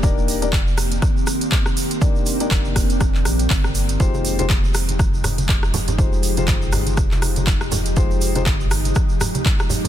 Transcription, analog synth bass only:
X:1
M:4/4
L:1/8
Q:"Swing 16ths" 1/4=121
K:Fdor
V:1 name="Analog synth bass" clef=bass
E,,,2 F,,,2 z4 | z2 F,,,3 B,,, G,,,2 | F,,,4- F,,, F,,,2 F,,,- | F,,,2 G,,,2 F,,,3 F,,,- |
F,,,2 G,,,2 z4 |]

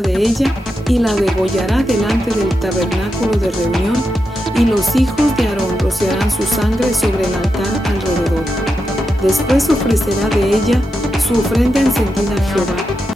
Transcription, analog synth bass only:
X:1
M:4/4
L:1/16
Q:1/4=146
K:none
V:1 name="Analog synth bass" clef=bass
z A,,, A,,, A,,, z A,,, A,,, A,,, z A,,, A,,, A,,, z A,,, G,,, A,,, | z A,,, A,,, A,,, z A,,, A,,, A,,, z A,,, A,,, A,,, z A,,, G,,, A,,, | z A,,, A,,, A,,, z A,,, A,,, A,,, z A,,, A,,, A,,, z A,,, G,,, A,,, | z A,,, A,,, A,,, z A,,, A,,, A,,, z A,,, A,,, A,,, z A,,, A,,, _B,,, |
z G,,, G,,, G,,, z G,,, G,,, G,,, z G,,, G,,, G,,, z G,,, D,,, G,,, | z G,,, G,,, G,,, z G,,, G,,, G,,, z G,,, G,,, G,,, z G,,, D,,, G,,, | z G,,, G,,, G,,, z G,,, G,,, G,,, z G,,, G,,, G,,, z G,,, D,,, G,,, | z G,,, G,,, G,,, z G,,, G,,, G,,, z G,,, G,,, G,,, z G,,, G,,, G,, |]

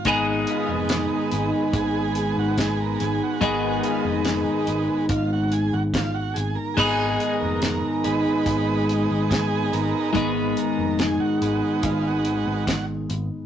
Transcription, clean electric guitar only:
X:1
M:4/4
L:1/8
Q:1/4=71
K:G#dor
V:1 name="Clean electric guitar"
[G,,D,G,B,DG]8 | [G,,D,G,B,DG]8 | [G,,D,G,B,DG]8 | [G,,D,G,B,DG]8 |]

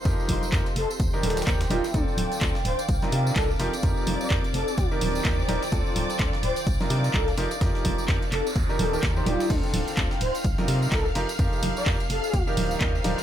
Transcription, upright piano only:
X:1
M:4/4
L:1/16
Q:"Swing 16ths" 1/4=127
K:Fmix
V:1 name="Upright piano"
[F,EFGB]4 [F,EFGB] z4 [E,DEGB]3 [E,DEGB] z [D,DEGB] z | [D,CDFA]4 [D,CDFA] z4 [C,DEFB]3 [DEFB] z [F,EFGB] z | [F,EFGB]4 [F,EFGB] z4 [E,DEGB]3 [E,DEGB] z [D,DEGB] z | [D,CDFA]4 [D,CDFA] z4 [C,DEFB]3 [DEFB] z [F,EFGB] z |
[F,EFGB]4 [F,EFGB] z4 [E,DEGB]2 [E,DEGB]2 [E,DEGc] [D,DEGd]2 | [D,CDFA]4 [D,CDFA] z4 [C,DEFB]3 [DEFB] z [F,EFGB] z | [F,EFGB]4 [F,EFGB] z4 [E,DEGB]3 [E,DEGB] z [D,DEGB] z |]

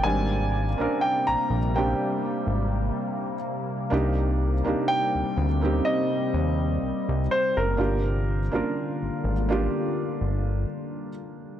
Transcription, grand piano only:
X:1
M:4/4
L:1/16
Q:"Swing 16ths" 1/4=62
K:Cm
V:1 name="Grand piano"
a4 g b2 g6- g z2 | z4 g4 e6 c B- | B12 z4 |]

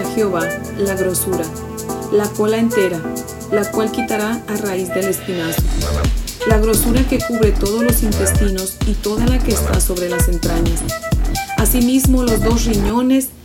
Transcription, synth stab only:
X:1
M:4/4
L:1/16
Q:"Swing 16ths" 1/4=130
K:Em
V:1 name="Synth stab"
[B,EG]8- [B,EG]3 [B,EG] z4 | [B,EG] z8 z [B,EG] z4 z | [B,EG]8- [B,EG]3 z4 z | z16 |
z16 | z16 | z16 |]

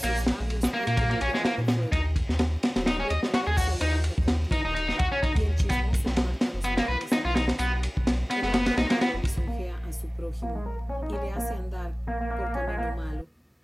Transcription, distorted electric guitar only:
X:1
M:4/4
L:1/16
Q:"Swing 16ths" 1/4=127
K:Cblyd
V:1 name="Distorted electric guitar"
B, z4 z B, B, B, B, D A, B, z3 | E z6 z E D e z G A G z | E z4 z E E E E G D E z3 | =B, z6 z B, ^A, =B z ^D F D z |
=B, z4 z B, B, B, B, ^D ^A, B, z3 | B, z6 z B, A, B z D E D z | B, z4 z B, B, B, B, D A, B, z3 |]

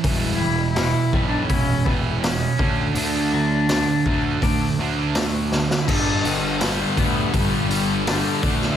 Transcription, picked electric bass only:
X:1
M:4/4
L:1/8
Q:1/4=82
K:Glyd
V:1 name="Picked electric bass" clef=bass
E,,,3 B,,, E,,, E,,,2 D,, | D,,3 D,, D,, D,,3 | G,,, G,,,2 D,, G,,,3 D,, |]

